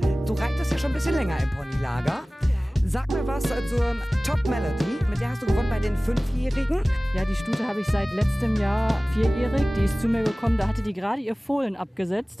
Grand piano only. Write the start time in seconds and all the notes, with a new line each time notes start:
Already playing: F4
0.01 A#3 D4 D#4 G4
1.04 A#3 D4 D#4 G4
3.09 A#3 C#4 F4 G4
4.45 G#3 A#3 E4 G5
5.47 G#3 C4 D#4 G4
9.23 A3 D4 D#4 G4
9.57 A3 D4 D#4 G4